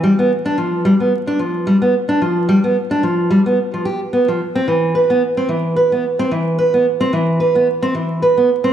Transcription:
X:1
M:4/4
L:1/16
Q:"Swing 16ths" 1/4=110
K:Gmix
V:1 name="Steel-string acoustic guitar"
G, B, z D F,2 G, B, z D F,2 G, B, z D | F,2 G, B, z D F,2 G, B, z F, G z B, F, | z C E,2 B B, z C E,2 B B, z C E,2 | B B, z C E,2 B B, z C E,2 B B, z C |]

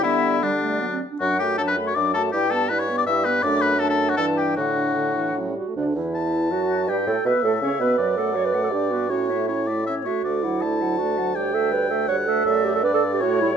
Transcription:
X:1
M:3/4
L:1/16
Q:1/4=161
K:G
V:1 name="Flute"
e4 d6 z2 | [K:D] f2 g2 a b2 c' d'2 a2 | g2 a2 b c'2 d' e'2 b2 | d'2 b2 a a2 f a2 g2 |
f8 z4 | D2 E6 F4 | G2 A2 B2 A2 c2 B2 | d2 f2 d2 f2 d2 B2 |
c2 e2 c2 e2 c2 e2 | d2 f2 d2 f2 d2 f2 | c2 e2 c2 e2 c2 e2 | d4 d4 c4 |]
V:2 name="Oboe"
E4 D6 z2 | [K:D] F2 G2 A B2 c d2 A2 | G2 A2 B c2 d e2 B2 | d2 B2 A A2 F A2 G2 |
F8 z4 | z4 a8 | g4 e8 | d12 |
c4 c2 d2 e2 c2 | d4 a8 | g8 f4 | e4 d4 c4 |]
V:3 name="Clarinet"
B,4 G,2 A,2 B, C2 D | [K:D] D2 F2 D2 F2 D2 F2 | E2 G2 E2 G2 E2 G2 | D4 D4 D4 |
D8 C2 F2 | D2 E6 F4 | G2 A2 B2 A2 c2 B2- | B2 A2 c B2 A G2 F2 |
F4 E4 z2 F2- | F2 E6 F4 | G2 A2 B2 A2 c2 A2- | A2 G A B A2 G F2 E2 |]
V:4 name="French horn"
G,4 G,4 F,2 z2 | [K:D] F,2 A,2 F,2 A,2 F,2 A,2 | G,2 B,2 G,2 B,2 G,2 B,2 | A,4 A,4 E,4 |
D,4 D,2 E,2 F, G,2 A, | D,2 E,6 F,4 | G,2 A,2 B,2 A,2 C2 B,2 | F,2 A,2 F,2 A,2 D2 B,2 |
C2 A,2 C2 A,2 C2 A,2 | A,2 F,2 A,2 F,2 A,2 F,2 | G,2 A,2 G,2 A,2 G,2 A,2 | A,4 D4 A,2 G,2 |]
V:5 name="Bassoon" clef=bass
D,8- D,2 z2 | [K:D] F,,4 F,,4 F,,4 | G,,4 G,,4 G,,4 | F,,8 G,,4 |
A,,8- A,,2 z2 | D,,2 E,,6 F,,4 | G,,2 A,,2 B,,2 A,,2 C,2 B,,2 | F,,8 G,,4 |
A,,8- A,,2 z2 | D,,12- | D,,12 | F,,4 G,,4 A,,4 |]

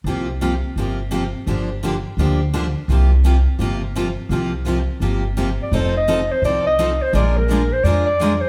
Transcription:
X:1
M:4/4
L:1/16
Q:"Swing" 1/4=169
K:Cdor
V:1 name="Clarinet"
z16 | z16 | z16 | z12 z2 d2 |
c2 e4 c2 d2 e4 c2 | d2 B4 c2 d2 d4 c2 |]
V:2 name="Steel-string acoustic guitar"
[C,F,B,FG]2 z2 [C,F,B,FG] z3 [C,F,B,FG]2 z2 [C,F,B,FG] z3 | [D,F,B,DG]2 z2 [D,F,B,DG] z3 [D,F,B,DG]2 z2 [D,F,B,DG] z3 | [C,F,B,FG]2 z2 [C,F,B,FG] z3 [C,F,B,FG]2 z2 [C,F,B,FG] z3 | [C,F,B,FG]2 z2 [C,F,B,FG] z3 [C,F,B,FG]2 z2 [C,F,B,FG] z3 |
[F,CEA]2 z2 [F,CEA] z3 [F,CEA]2 z2 [F,CEA] z3 | [F,_A,DFB]2 z2 [F,A,DFB] z3 [F,A,DFB]2 z2 [F,A,DFB] z3 |]
V:3 name="Steel-string acoustic guitar"
[C,F,B,FG]2 z2 [C,F,B,FG] z3 [C,F,B,FG]2 z2 [C,F,B,FG] z3 | [D,F,B,DG]2 z2 [D,F,B,DG] z3 [D,F,B,DG]2 z2 [D,F,B,DG] z3 | [C,F,B,FG]2 z2 [C,F,B,FG] z3 [C,F,B,FG]2 z2 [C,F,B,FG] z3 | [C,F,B,FG]2 z2 [C,F,B,FG] z3 [C,F,B,FG]2 z2 [C,F,B,FG] z3 |
[F,CEA]2 z2 [F,CEA] z3 [F,CEA]2 z2 [F,CEA] z3 | [F,_A,DFB]2 z2 [F,A,DFB] z3 [F,A,DFB]2 z2 [F,A,DFB] z3 |]
V:4 name="Upright bass" clef=bass
C,,8 G,,,8 | G,,,8 D,,8 | C,,8 G,,,8 | C,,8 G,,,8 |
F,,,8 C,,8 | B,,,8 F,,8 |]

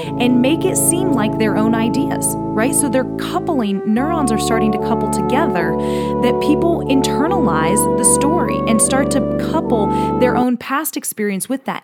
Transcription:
X:1
M:4/4
L:1/8
Q:1/4=72
K:D
V:1 name="Flugelhorn"
A6 G2 | F2 A2 B3 A | B3 c d z A2 |]
V:2 name="French horn section"
C6- C z | z F2 F2 F2 F | E E2 E2 E2 E |]
V:3 name="Euphonium"
E6- E z | z A,2 A,2 A,2 A, | B, B,2 B,2 B,2 B, |]
V:4 name="Trombone" clef=bass
C,6 z2 | z F,2 F,2 F,2 F, | G, G,2 G,2 G,2 G, |]
V:5 name="Tuba" clef=bass
A,,,6- A,,, z | D,,2 D,,2 D,,2 D,,2 | D,,2 D,,2 D,,2 D,,2 |]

